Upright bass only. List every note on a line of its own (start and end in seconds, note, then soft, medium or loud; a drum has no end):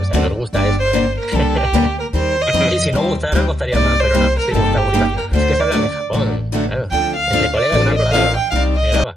0.00 0.12 F#2 medium
0.13 0.36 D2 medium
0.38 muted upright bass stroke soft
0.53 1.17 G1 medium
1.33 1.67 C2 medium
1.72 2.07 D2 medium
2.13 2.45 D#2 medium
2.53 2.87 F2 medium
2.93 3.27 D#2 medium
3.32 3.66 D2 medium
3.73 4.37 C2 medium
4.52 5.16 G1 medium
5.32 5.96 D2 medium
6.12 6.76 A1 medium
6.91 7.56 D2 medium
7.72 8.36 A1 medium
8.52 9.04 C2 medium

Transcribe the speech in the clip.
O sea, nos gusta esto, ¿eh? y si no gustara, costaría más, pero no, sí, gusta, gusta. Es que es hablar de Japón, claro. Entre colegas Una cosa, se graba.